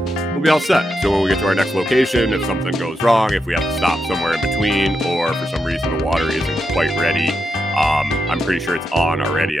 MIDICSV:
0, 0, Header, 1, 6, 480
1, 0, Start_track
1, 0, Key_signature, -3, "minor"
1, 0, Tempo, 567108
1, 1828, Time_signature, 4, 2, 24, 8
1, 8037, End_track
2, 0, Start_track
2, 0, Title_t, "Overdriven electric guitar"
2, 0, Program_c, 0, 29
2, 424, Note_on_c, 0, 65, 76
2, 531, Note_off_c, 0, 65, 0
2, 538, Note_on_c, 0, 70, 69
2, 636, Note_off_c, 0, 70, 0
2, 651, Note_on_c, 0, 75, 82
2, 765, Note_off_c, 0, 75, 0
2, 775, Note_on_c, 0, 77, 76
2, 894, Note_off_c, 0, 77, 0
2, 894, Note_on_c, 0, 75, 74
2, 1114, Note_off_c, 0, 75, 0
2, 1131, Note_on_c, 0, 72, 97
2, 2051, Note_off_c, 0, 72, 0
2, 3059, Note_on_c, 0, 75, 76
2, 3168, Note_off_c, 0, 75, 0
2, 3197, Note_on_c, 0, 79, 80
2, 3286, Note_off_c, 0, 79, 0
2, 3305, Note_on_c, 0, 82, 87
2, 3424, Note_off_c, 0, 82, 0
2, 3424, Note_on_c, 0, 79, 75
2, 3643, Note_off_c, 0, 79, 0
2, 3667, Note_on_c, 0, 77, 78
2, 3885, Note_off_c, 0, 77, 0
2, 3911, Note_on_c, 0, 79, 80
2, 4468, Note_off_c, 0, 79, 0
2, 4509, Note_on_c, 0, 75, 94
2, 4954, Note_off_c, 0, 75, 0
2, 5218, Note_on_c, 0, 67, 92
2, 5436, Note_off_c, 0, 67, 0
2, 5464, Note_on_c, 0, 70, 86
2, 5570, Note_off_c, 0, 70, 0
2, 5596, Note_on_c, 0, 77, 70
2, 5684, Note_off_c, 0, 77, 0
2, 5707, Note_on_c, 0, 79, 91
2, 5812, Note_off_c, 0, 79, 0
2, 5841, Note_on_c, 0, 77, 86
2, 6052, Note_off_c, 0, 77, 0
2, 6081, Note_on_c, 0, 79, 75
2, 6167, Note_off_c, 0, 79, 0
2, 6182, Note_on_c, 0, 77, 94
2, 7095, Note_off_c, 0, 77, 0
2, 8037, End_track
3, 0, Start_track
3, 0, Title_t, "Reed electric piano"
3, 0, Program_c, 1, 4
3, 0, Note_on_c, 1, 60, 81
3, 0, Note_on_c, 1, 65, 86
3, 0, Note_on_c, 1, 68, 77
3, 0, Note_on_c, 1, 72, 95
3, 520, Note_off_c, 1, 60, 0
3, 523, Note_off_c, 1, 65, 0
3, 525, Note_off_c, 1, 68, 0
3, 527, Note_off_c, 1, 72, 0
3, 1101, Note_on_c, 1, 60, 75
3, 1106, Note_on_c, 1, 65, 64
3, 1111, Note_on_c, 1, 68, 62
3, 1116, Note_on_c, 1, 72, 70
3, 1561, Note_off_c, 1, 60, 0
3, 1564, Note_off_c, 1, 65, 0
3, 1566, Note_off_c, 1, 68, 0
3, 1569, Note_off_c, 1, 72, 0
3, 1820, Note_on_c, 1, 60, 98
3, 1826, Note_on_c, 1, 63, 80
3, 1829, Note_on_c, 1, 67, 85
3, 1834, Note_on_c, 1, 72, 95
3, 2439, Note_off_c, 1, 60, 0
3, 2442, Note_off_c, 1, 63, 0
3, 2443, Note_off_c, 1, 67, 0
3, 2446, Note_off_c, 1, 72, 0
3, 3018, Note_on_c, 1, 60, 67
3, 3023, Note_on_c, 1, 63, 60
3, 3029, Note_on_c, 1, 67, 65
3, 3033, Note_on_c, 1, 72, 71
3, 3480, Note_off_c, 1, 60, 0
3, 3482, Note_off_c, 1, 63, 0
3, 3485, Note_off_c, 1, 67, 0
3, 3487, Note_off_c, 1, 72, 0
3, 3739, Note_on_c, 1, 60, 70
3, 3746, Note_on_c, 1, 63, 67
3, 3749, Note_on_c, 1, 67, 64
3, 3753, Note_on_c, 1, 72, 86
3, 4358, Note_off_c, 1, 60, 0
3, 4361, Note_off_c, 1, 63, 0
3, 4363, Note_off_c, 1, 67, 0
3, 4365, Note_off_c, 1, 72, 0
3, 4938, Note_on_c, 1, 60, 66
3, 4946, Note_on_c, 1, 63, 60
3, 4948, Note_on_c, 1, 67, 55
3, 4955, Note_on_c, 1, 72, 75
3, 5399, Note_off_c, 1, 60, 0
3, 5403, Note_off_c, 1, 63, 0
3, 5404, Note_off_c, 1, 67, 0
3, 5408, Note_off_c, 1, 72, 0
3, 5658, Note_on_c, 1, 62, 70
3, 5665, Note_on_c, 1, 65, 65
3, 5670, Note_on_c, 1, 67, 64
3, 5675, Note_on_c, 1, 71, 78
3, 6277, Note_off_c, 1, 62, 0
3, 6281, Note_off_c, 1, 65, 0
3, 6283, Note_off_c, 1, 67, 0
3, 6285, Note_off_c, 1, 71, 0
3, 6859, Note_on_c, 1, 62, 76
3, 6863, Note_on_c, 1, 65, 69
3, 6870, Note_on_c, 1, 67, 72
3, 6875, Note_on_c, 1, 71, 89
3, 7319, Note_off_c, 1, 62, 0
3, 7321, Note_off_c, 1, 65, 0
3, 7325, Note_off_c, 1, 67, 0
3, 7327, Note_off_c, 1, 71, 0
3, 7579, Note_on_c, 1, 62, 95
3, 7581, Note_on_c, 1, 65, 82
3, 7587, Note_on_c, 1, 67, 80
3, 7592, Note_on_c, 1, 71, 106
3, 8037, Note_off_c, 1, 62, 0
3, 8037, Note_off_c, 1, 65, 0
3, 8037, Note_off_c, 1, 67, 0
3, 8037, Note_off_c, 1, 71, 0
3, 8037, End_track
4, 0, Start_track
4, 0, Title_t, "Clean electric guitar"
4, 0, Program_c, 2, 27
4, 138, Note_on_c, 2, 65, 84
4, 146, Note_on_c, 2, 60, 65
4, 158, Note_on_c, 2, 56, 57
4, 293, Note_off_c, 2, 65, 0
4, 298, Note_off_c, 2, 60, 0
4, 303, Note_off_c, 2, 56, 0
4, 617, Note_on_c, 2, 65, 74
4, 628, Note_on_c, 2, 60, 68
4, 638, Note_on_c, 2, 56, 57
4, 773, Note_off_c, 2, 65, 0
4, 779, Note_off_c, 2, 60, 0
4, 784, Note_off_c, 2, 56, 0
4, 1099, Note_on_c, 2, 65, 77
4, 1109, Note_on_c, 2, 60, 72
4, 1119, Note_on_c, 2, 56, 65
4, 1254, Note_off_c, 2, 65, 0
4, 1259, Note_off_c, 2, 60, 0
4, 1264, Note_off_c, 2, 56, 0
4, 1573, Note_on_c, 2, 65, 62
4, 1584, Note_on_c, 2, 60, 59
4, 1595, Note_on_c, 2, 56, 63
4, 1731, Note_off_c, 2, 65, 0
4, 1737, Note_off_c, 2, 60, 0
4, 1742, Note_off_c, 2, 56, 0
4, 2056, Note_on_c, 2, 67, 82
4, 2064, Note_on_c, 2, 63, 67
4, 2070, Note_on_c, 2, 60, 68
4, 2077, Note_on_c, 2, 55, 65
4, 2213, Note_off_c, 2, 67, 0
4, 2217, Note_off_c, 2, 63, 0
4, 2220, Note_off_c, 2, 60, 0
4, 2223, Note_off_c, 2, 55, 0
4, 2539, Note_on_c, 2, 67, 75
4, 2547, Note_on_c, 2, 63, 68
4, 2554, Note_on_c, 2, 60, 64
4, 2561, Note_on_c, 2, 55, 67
4, 2694, Note_off_c, 2, 67, 0
4, 2698, Note_off_c, 2, 63, 0
4, 2702, Note_off_c, 2, 60, 0
4, 2705, Note_off_c, 2, 55, 0
4, 3020, Note_on_c, 2, 67, 83
4, 3029, Note_on_c, 2, 63, 59
4, 3033, Note_on_c, 2, 60, 54
4, 3041, Note_on_c, 2, 55, 63
4, 3175, Note_off_c, 2, 67, 0
4, 3179, Note_off_c, 2, 63, 0
4, 3181, Note_off_c, 2, 60, 0
4, 3185, Note_off_c, 2, 55, 0
4, 3498, Note_on_c, 2, 67, 58
4, 3506, Note_on_c, 2, 63, 64
4, 3514, Note_on_c, 2, 60, 55
4, 3520, Note_on_c, 2, 55, 49
4, 3654, Note_off_c, 2, 67, 0
4, 3657, Note_off_c, 2, 63, 0
4, 3662, Note_off_c, 2, 60, 0
4, 3664, Note_off_c, 2, 55, 0
4, 3978, Note_on_c, 2, 67, 64
4, 3985, Note_on_c, 2, 63, 64
4, 3994, Note_on_c, 2, 60, 63
4, 4000, Note_on_c, 2, 55, 60
4, 4134, Note_off_c, 2, 67, 0
4, 4137, Note_off_c, 2, 63, 0
4, 4141, Note_off_c, 2, 60, 0
4, 4144, Note_off_c, 2, 55, 0
4, 4455, Note_on_c, 2, 67, 66
4, 4465, Note_on_c, 2, 63, 63
4, 4472, Note_on_c, 2, 60, 60
4, 4478, Note_on_c, 2, 55, 54
4, 4612, Note_off_c, 2, 67, 0
4, 4617, Note_off_c, 2, 63, 0
4, 4620, Note_off_c, 2, 60, 0
4, 4623, Note_off_c, 2, 55, 0
4, 4937, Note_on_c, 2, 67, 68
4, 4943, Note_on_c, 2, 63, 71
4, 4953, Note_on_c, 2, 60, 73
4, 4956, Note_on_c, 2, 55, 55
4, 5093, Note_off_c, 2, 67, 0
4, 5096, Note_off_c, 2, 63, 0
4, 5101, Note_off_c, 2, 60, 0
4, 5102, Note_off_c, 2, 55, 0
4, 5421, Note_on_c, 2, 67, 56
4, 5427, Note_on_c, 2, 63, 58
4, 5434, Note_on_c, 2, 60, 58
4, 5441, Note_on_c, 2, 55, 44
4, 5575, Note_off_c, 2, 67, 0
4, 5578, Note_off_c, 2, 63, 0
4, 5581, Note_off_c, 2, 60, 0
4, 5585, Note_off_c, 2, 55, 0
4, 5901, Note_on_c, 2, 67, 62
4, 5911, Note_on_c, 2, 62, 65
4, 5917, Note_on_c, 2, 59, 60
4, 5922, Note_on_c, 2, 53, 51
4, 6054, Note_off_c, 2, 67, 0
4, 6059, Note_off_c, 2, 62, 0
4, 6062, Note_off_c, 2, 59, 0
4, 6065, Note_off_c, 2, 53, 0
4, 6384, Note_on_c, 2, 67, 67
4, 6391, Note_on_c, 2, 62, 72
4, 6401, Note_on_c, 2, 59, 71
4, 6406, Note_on_c, 2, 53, 58
4, 6536, Note_off_c, 2, 67, 0
4, 6539, Note_off_c, 2, 62, 0
4, 6544, Note_off_c, 2, 59, 0
4, 6547, Note_off_c, 2, 53, 0
4, 6862, Note_on_c, 2, 67, 74
4, 6869, Note_on_c, 2, 62, 85
4, 6877, Note_on_c, 2, 59, 64
4, 6883, Note_on_c, 2, 53, 59
4, 7015, Note_off_c, 2, 67, 0
4, 7018, Note_off_c, 2, 62, 0
4, 7022, Note_off_c, 2, 59, 0
4, 7025, Note_off_c, 2, 53, 0
4, 7341, Note_on_c, 2, 67, 69
4, 7348, Note_on_c, 2, 62, 62
4, 7357, Note_on_c, 2, 59, 59
4, 7364, Note_on_c, 2, 53, 62
4, 7494, Note_off_c, 2, 67, 0
4, 7497, Note_off_c, 2, 62, 0
4, 7502, Note_off_c, 2, 59, 0
4, 7505, Note_off_c, 2, 53, 0
4, 7826, Note_on_c, 2, 67, 72
4, 7834, Note_on_c, 2, 62, 76
4, 7840, Note_on_c, 2, 59, 73
4, 7845, Note_on_c, 2, 53, 71
4, 7976, Note_off_c, 2, 67, 0
4, 7980, Note_off_c, 2, 62, 0
4, 7983, Note_off_c, 2, 59, 0
4, 7986, Note_off_c, 2, 53, 0
4, 8037, End_track
5, 0, Start_track
5, 0, Title_t, "Fingered electric bass"
5, 0, Program_c, 3, 33
5, 0, Note_on_c, 3, 41, 99
5, 256, Note_off_c, 3, 41, 0
5, 265, Note_on_c, 3, 53, 94
5, 498, Note_off_c, 3, 53, 0
5, 617, Note_on_c, 3, 53, 89
5, 850, Note_off_c, 3, 53, 0
5, 867, Note_on_c, 3, 41, 81
5, 1229, Note_off_c, 3, 41, 0
5, 1229, Note_on_c, 3, 44, 80
5, 1581, Note_off_c, 3, 44, 0
5, 1581, Note_on_c, 3, 38, 95
5, 1706, Note_off_c, 3, 38, 0
5, 1826, Note_on_c, 3, 36, 95
5, 2176, Note_off_c, 3, 36, 0
5, 2193, Note_on_c, 3, 48, 94
5, 2422, Note_off_c, 3, 48, 0
5, 2545, Note_on_c, 3, 48, 98
5, 2773, Note_off_c, 3, 48, 0
5, 2783, Note_on_c, 3, 36, 86
5, 3153, Note_off_c, 3, 36, 0
5, 3153, Note_on_c, 3, 39, 86
5, 3507, Note_off_c, 3, 39, 0
5, 3507, Note_on_c, 3, 35, 98
5, 3629, Note_off_c, 3, 35, 0
5, 3749, Note_on_c, 3, 36, 82
5, 4097, Note_off_c, 3, 36, 0
5, 4113, Note_on_c, 3, 48, 78
5, 4342, Note_off_c, 3, 48, 0
5, 4470, Note_on_c, 3, 48, 88
5, 4696, Note_off_c, 3, 48, 0
5, 4707, Note_on_c, 3, 36, 88
5, 5074, Note_off_c, 3, 36, 0
5, 5074, Note_on_c, 3, 39, 78
5, 5426, Note_on_c, 3, 32, 93
5, 5439, Note_off_c, 3, 39, 0
5, 5548, Note_off_c, 3, 32, 0
5, 5664, Note_on_c, 3, 31, 89
5, 6014, Note_off_c, 3, 31, 0
5, 6036, Note_on_c, 3, 43, 85
5, 6262, Note_off_c, 3, 43, 0
5, 6390, Note_on_c, 3, 43, 86
5, 6615, Note_off_c, 3, 43, 0
5, 6625, Note_on_c, 3, 31, 86
5, 6995, Note_off_c, 3, 31, 0
5, 6995, Note_on_c, 3, 35, 85
5, 7349, Note_off_c, 3, 35, 0
5, 7349, Note_on_c, 3, 29, 96
5, 7469, Note_off_c, 3, 29, 0
5, 7587, Note_on_c, 3, 31, 92
5, 7935, Note_off_c, 3, 31, 0
5, 7958, Note_on_c, 3, 43, 82
5, 8037, Note_off_c, 3, 43, 0
5, 8037, End_track
6, 0, Start_track
6, 0, Title_t, "Drums"
6, 46, Note_on_c, 9, 38, 35
6, 131, Note_off_c, 9, 38, 0
6, 146, Note_on_c, 9, 42, 67
6, 231, Note_off_c, 9, 42, 0
6, 384, Note_on_c, 9, 42, 94
6, 396, Note_on_c, 9, 38, 114
6, 468, Note_off_c, 9, 42, 0
6, 481, Note_off_c, 9, 38, 0
6, 630, Note_on_c, 9, 42, 52
6, 714, Note_off_c, 9, 42, 0
6, 867, Note_on_c, 9, 36, 105
6, 867, Note_on_c, 9, 42, 79
6, 951, Note_off_c, 9, 36, 0
6, 951, Note_off_c, 9, 42, 0
6, 1105, Note_on_c, 9, 42, 62
6, 1106, Note_on_c, 9, 36, 81
6, 1189, Note_off_c, 9, 42, 0
6, 1191, Note_off_c, 9, 36, 0
6, 1342, Note_on_c, 9, 42, 69
6, 1355, Note_on_c, 9, 38, 96
6, 1427, Note_off_c, 9, 42, 0
6, 1440, Note_off_c, 9, 38, 0
6, 1585, Note_on_c, 9, 42, 61
6, 1670, Note_off_c, 9, 42, 0
6, 1726, Note_on_c, 9, 38, 28
6, 1810, Note_off_c, 9, 38, 0
6, 1826, Note_on_c, 9, 36, 105
6, 1827, Note_on_c, 9, 42, 72
6, 1910, Note_off_c, 9, 36, 0
6, 1912, Note_off_c, 9, 42, 0
6, 2065, Note_on_c, 9, 42, 59
6, 2149, Note_off_c, 9, 42, 0
6, 2305, Note_on_c, 9, 42, 69
6, 2317, Note_on_c, 9, 38, 108
6, 2389, Note_off_c, 9, 42, 0
6, 2402, Note_off_c, 9, 38, 0
6, 2550, Note_on_c, 9, 42, 52
6, 2634, Note_off_c, 9, 42, 0
6, 2786, Note_on_c, 9, 36, 107
6, 2787, Note_on_c, 9, 42, 75
6, 2871, Note_off_c, 9, 36, 0
6, 2872, Note_off_c, 9, 42, 0
6, 3026, Note_on_c, 9, 36, 86
6, 3026, Note_on_c, 9, 42, 60
6, 3110, Note_off_c, 9, 42, 0
6, 3111, Note_off_c, 9, 36, 0
6, 3269, Note_on_c, 9, 42, 79
6, 3282, Note_on_c, 9, 38, 98
6, 3354, Note_off_c, 9, 42, 0
6, 3366, Note_off_c, 9, 38, 0
6, 3507, Note_on_c, 9, 42, 58
6, 3591, Note_off_c, 9, 42, 0
6, 3650, Note_on_c, 9, 38, 30
6, 3735, Note_off_c, 9, 38, 0
6, 3747, Note_on_c, 9, 36, 97
6, 3748, Note_on_c, 9, 42, 83
6, 3832, Note_off_c, 9, 36, 0
6, 3833, Note_off_c, 9, 42, 0
6, 3991, Note_on_c, 9, 42, 69
6, 4076, Note_off_c, 9, 42, 0
6, 4115, Note_on_c, 9, 36, 79
6, 4199, Note_off_c, 9, 36, 0
6, 4228, Note_on_c, 9, 42, 81
6, 4240, Note_on_c, 9, 38, 102
6, 4312, Note_off_c, 9, 42, 0
6, 4325, Note_off_c, 9, 38, 0
6, 4468, Note_on_c, 9, 42, 56
6, 4552, Note_off_c, 9, 42, 0
6, 4706, Note_on_c, 9, 36, 98
6, 4791, Note_off_c, 9, 36, 0
6, 4835, Note_on_c, 9, 36, 53
6, 4920, Note_off_c, 9, 36, 0
6, 4946, Note_on_c, 9, 36, 71
6, 5030, Note_off_c, 9, 36, 0
6, 5074, Note_on_c, 9, 36, 67
6, 5159, Note_off_c, 9, 36, 0
6, 5186, Note_on_c, 9, 36, 88
6, 5270, Note_off_c, 9, 36, 0
6, 5327, Note_on_c, 9, 38, 77
6, 5411, Note_off_c, 9, 38, 0
6, 5428, Note_on_c, 9, 36, 93
6, 5512, Note_off_c, 9, 36, 0
6, 5568, Note_on_c, 9, 38, 84
6, 5653, Note_off_c, 9, 38, 0
6, 5667, Note_on_c, 9, 36, 99
6, 5668, Note_on_c, 9, 42, 76
6, 5752, Note_off_c, 9, 36, 0
6, 5752, Note_off_c, 9, 42, 0
6, 5812, Note_on_c, 9, 38, 30
6, 5896, Note_off_c, 9, 38, 0
6, 5908, Note_on_c, 9, 42, 63
6, 5992, Note_off_c, 9, 42, 0
6, 6150, Note_on_c, 9, 42, 73
6, 6163, Note_on_c, 9, 38, 106
6, 6235, Note_off_c, 9, 42, 0
6, 6248, Note_off_c, 9, 38, 0
6, 6388, Note_on_c, 9, 42, 48
6, 6473, Note_off_c, 9, 42, 0
6, 6623, Note_on_c, 9, 42, 78
6, 6626, Note_on_c, 9, 36, 91
6, 6707, Note_off_c, 9, 42, 0
6, 6711, Note_off_c, 9, 36, 0
6, 6864, Note_on_c, 9, 42, 58
6, 6866, Note_on_c, 9, 36, 76
6, 6949, Note_off_c, 9, 42, 0
6, 6951, Note_off_c, 9, 36, 0
6, 7104, Note_on_c, 9, 42, 83
6, 7116, Note_on_c, 9, 38, 108
6, 7188, Note_off_c, 9, 42, 0
6, 7201, Note_off_c, 9, 38, 0
6, 7347, Note_on_c, 9, 42, 57
6, 7432, Note_off_c, 9, 42, 0
6, 7492, Note_on_c, 9, 38, 29
6, 7576, Note_off_c, 9, 38, 0
6, 7587, Note_on_c, 9, 36, 98
6, 7588, Note_on_c, 9, 42, 82
6, 7672, Note_off_c, 9, 36, 0
6, 7673, Note_off_c, 9, 42, 0
6, 7831, Note_on_c, 9, 42, 66
6, 7916, Note_off_c, 9, 42, 0
6, 8037, End_track
0, 0, End_of_file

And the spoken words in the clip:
we'll be all set. So when we get to our next location, if something goes wrong, if we have to stop somewhere in between, or for some reason the water isn't quite ready, um, I'm pretty sure it's on already.